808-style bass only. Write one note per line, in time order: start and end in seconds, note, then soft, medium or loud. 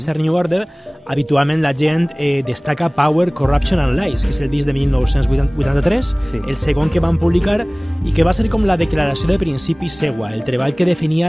3.44 3.73 G1 loud
3.74 3.93 G1 loud
4.14 4.80 G1 loud
4.83 5.02 G1 loud
5.03 5.22 G1 loud
5.23 5.44 G1 loud
5.43 5.62 A1 loud
5.63 6.01 G1 loud
6.02 6.60 G1 loud
6.62 6.91 C2 loud
6.92 7.30 E2 loud
7.32 7.73 C2 loud
7.71 8.00 E2 loud
8.01 8.20 G2 loud
8.21 8.40 C2 loud
8.41 8.79 C2 loud
8.81 9.19 C2 loud
9.20 9.78 C2 loud